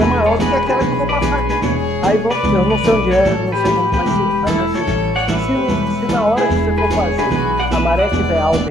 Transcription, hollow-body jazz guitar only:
0.00 0.22 E3 medium
0.00 0.22 B3 medium
0.00 0.23 D4 medium
0.00 0.23 G#4 medium
0.39 0.52 E3 medium
0.39 0.52 B3 medium
0.39 0.52 D4 medium
0.39 0.52 G#4 medium
0.80 1.03 E3 medium
0.80 1.04 B3 medium
0.80 1.04 D4 medium
0.80 1.04 G#4 medium
1.21 1.33 E3 medium
1.21 1.34 B3 medium
1.21 1.34 D4 medium
1.21 1.34 G#4 medium
1.63 1.85 E3 soft
1.63 1.86 B3 medium
1.63 1.85 D4 medium
1.63 1.86 G#4 medium
2.04 2.15 E3 medium
2.04 2.16 B3 medium
2.04 2.16 D4 medium
2.04 2.16 G#4 medium
2.44 2.66 E3 medium
2.44 2.67 B3 medium
2.44 2.67 D4 medium
2.44 2.67 G#4 medium
2.85 2.97 E3 medium
2.85 2.97 B3 medium
2.85 2.97 D4 medium
2.85 2.97 G#4 medium
3.25 3.48 E3 medium
3.25 3.48 G3 medium
3.25 3.48 C#4 medium
3.25 3.48 E4 medium
3.25 3.48 A4 medium
3.65 3.77 E3 medium
3.65 3.78 G3 medium
3.65 3.78 C#4 medium
3.65 3.78 E4 medium
3.65 3.78 A4 medium
4.07 4.29 E3 medium
4.07 4.29 G3 medium
4.07 4.29 C#4 medium
4.07 4.29 E4 medium
4.07 4.30 A4 medium
4.47 4.59 E3 medium
4.47 4.59 G3 medium
4.47 4.59 C#4 medium
4.47 4.59 E4 medium
4.47 4.59 A4 medium
4.87 5.10 E3 medium
4.87 5.10 G3 medium
4.87 5.10 C#4 medium
4.87 5.10 E4 medium
4.87 5.10 A4 medium
5.29 5.40 E3 medium
5.29 5.41 G3 medium
5.29 5.41 C#4 medium
5.29 5.41 E4 medium
5.29 5.41 A4 medium
5.68 5.91 E3 medium
5.68 5.91 G3 medium
5.68 5.91 C#4 medium
5.68 5.92 E4 medium
5.68 5.92 A4 medium
6.08 6.21 E3 medium
6.08 6.21 G3 medium
6.08 6.21 C#4 medium
6.08 6.21 E4 medium
6.08 6.21 A4 medium
6.49 6.72 E3 medium
6.49 6.73 B3 medium
6.49 6.73 D4 medium
6.49 6.73 G#4 medium
6.90 7.03 E3 medium
6.90 7.03 B3 medium
6.90 7.03 D4 medium
6.90 7.03 G#4 medium
7.31 7.54 E3 medium
7.31 7.54 B3 medium
7.31 7.54 D4 medium
7.31 7.54 G#4 medium
7.71 7.83 E3 medium
7.71 7.84 B3 medium
7.71 7.84 D4 medium
7.71 7.84 G#4 medium
8.11 8.35 E3 medium
8.11 8.35 B3 medium
8.11 8.35 D4 medium
8.11 8.36 G#4 medium
8.52 8.65 E3 medium
8.52 8.65 B3 medium
8.52 8.65 D4 medium
8.52 8.66 G#4 medium

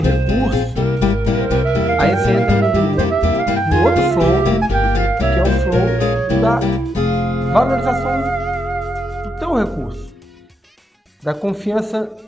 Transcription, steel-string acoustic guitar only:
0.04 0.13 F3 medium
0.04 0.13 C4 medium
0.04 0.13 F4 medium
0.04 0.13 G#4 loud
0.29 0.45 F3 medium
0.29 0.46 C4 medium
0.29 0.46 F4 medium
0.29 0.46 G#4 medium
0.52 0.62 F3 medium
0.52 0.62 C4 medium
0.52 0.62 F4 medium
0.52 0.62 G#4 medium
0.76 0.94 C3 medium
0.76 0.94 G3 medium
0.76 0.94 A#3 medium
0.76 0.94 E4 medium
0.76 0.94 G4 medium
1.01 1.11 C3 medium
1.01 1.11 G3 medium
1.01 1.11 A#3 loud
1.01 1.11 E4 loud
1.01 1.11 G4 medium
1.26 1.43 C3 medium
1.26 1.44 G3 medium
1.26 1.44 A#3 medium
1.26 1.44 E4 medium
1.26 1.44 G4 medium
1.50 1.60 C3 medium
1.50 1.60 G3 medium
1.50 1.60 A#3 loud
1.50 1.60 E4 medium
1.50 1.60 G4 medium
1.75 1.92 C3 medium
1.75 1.92 G3 medium
1.75 1.93 A#3 medium
1.75 1.93 E4 medium
1.75 1.93 G4 medium
1.99 2.09 C3 medium
1.99 2.09 G3 medium
1.99 2.09 A#3 medium
1.99 2.09 E4 medium
1.99 2.09 G4 medium
2.25 2.42 C3 medium
2.25 2.42 G3 medium
2.25 2.42 A#3 medium
2.25 2.42 E4 medium
2.25 2.42 G4 medium
2.49 2.58 C3 medium
2.49 2.59 G3 medium
2.49 2.59 A#3 medium
2.49 2.59 E4 medium
2.49 2.59 G4 medium
2.74 2.91 C3 medium
2.74 2.91 G3 medium
2.74 2.92 A#3 medium
2.74 2.92 E4 medium
2.74 2.92 G4 medium
2.99 3.08 C3 medium
2.99 3.08 G3 medium
2.99 3.08 A#3 medium
2.99 3.08 E4 loud
2.99 3.08 G4 medium
3.23 3.40 C3 medium
3.23 3.40 G3 medium
3.23 3.40 A#3 medium
3.23 3.40 E4 medium
3.23 3.41 G4 medium
3.47 3.57 C3 medium
3.47 3.57 G3 medium
3.47 3.57 A#3 medium
3.47 3.57 E4 medium
3.47 3.57 G4 loud
3.71 3.89 F3 medium
3.71 3.89 C4 medium
3.71 3.89 F4 medium
3.71 3.89 G#4 medium
3.96 4.06 F3 medium
3.96 4.06 C4 medium
3.96 4.06 F4 medium
3.96 4.06 G#4 medium
4.20 4.38 C3 medium
4.20 4.38 G3 medium
4.20 4.38 A#3 medium
4.20 4.38 E4 medium
4.20 4.38 G4 medium
4.45 4.55 C3 medium
4.45 4.55 G3 medium
4.45 4.55 A#3 medium
4.45 4.55 E4 medium
4.45 4.55 G4 medium
4.69 4.82 C#3 medium
4.69 4.83 F3 medium
4.69 4.83 A#3 medium
4.69 4.83 F4 medium
4.69 4.82 G4 medium
4.83 4.94 A#3 soft
4.83 4.94 F4 soft
4.83 4.94 G4 medium
4.95 5.04 C#3 medium
4.95 5.05 F3 medium
4.95 5.05 A#3 medium
4.95 5.05 F4 loud
4.95 5.05 G4 medium
5.20 5.38 C3 medium
5.20 5.38 G3 medium
5.20 5.38 A#3 medium
5.20 5.38 E4 medium
5.20 5.38 G4 medium
5.45 5.56 C3 medium
5.45 5.56 G3 medium
5.45 5.56 A#3 medium
5.45 5.56 E4 medium
5.45 5.56 G4 medium
5.72 5.86 F3 medium
5.72 5.86 G#3 medium
5.72 5.86 C#4 medium
5.72 5.87 F4 medium
5.72 5.86 A#4 medium
5.87 6.00 C#4 soft
5.87 6.00 F4 soft
5.87 5.99 A#4 medium
6.00 6.12 F3 medium
6.00 6.12 G#3 medium
6.00 6.12 C#4 medium
6.00 6.12 F4 medium
6.00 6.12 A#4 medium
6.30 6.52 C3 medium
6.30 6.52 G3 medium
6.30 6.52 A#3 medium
6.30 6.52 E4 medium
6.30 6.53 G4 medium
6.61 6.74 C3 medium
6.61 6.74 G3 medium
6.61 6.74 A#3 medium
6.61 6.75 E4 medium
6.61 6.75 G4 medium
6.95 10.45 F3 medium
6.95 10.46 C4 medium
6.95 10.46 F4 medium
6.95 10.47 G#4 medium

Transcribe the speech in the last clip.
recurso, aí você entra num, num outro flow, que é o flow da valorização do teu recurso, da confiança